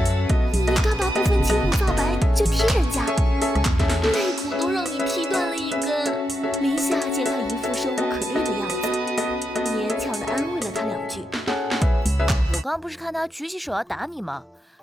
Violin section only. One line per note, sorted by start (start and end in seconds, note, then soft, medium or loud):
0.00 0.28 F#5 medium
0.00 0.26 E6 medium
0.00 0.28 A6 medium
0.30 2.20 B4 medium
0.30 2.20 A5 medium
0.30 2.20 D#6 medium
2.22 4.12 A3 medium
2.22 4.12 G#5 medium
2.22 4.12 C#6 medium
4.14 6.04 C#4 medium
4.14 6.04 B4 medium
4.14 6.04 E6 medium
6.06 7.96 F#4 medium
6.06 7.96 E5 medium
6.06 9.86 A5 medium
7.98 9.88 B4 medium
7.98 9.88 D#6 medium
9.90 10.85 A4 medium
9.90 10.85 G#5 medium
9.90 10.85 C#6 medium
11.82 12.64 C#5 medium
11.82 12.64 B5 medium
11.82 12.64 E6 medium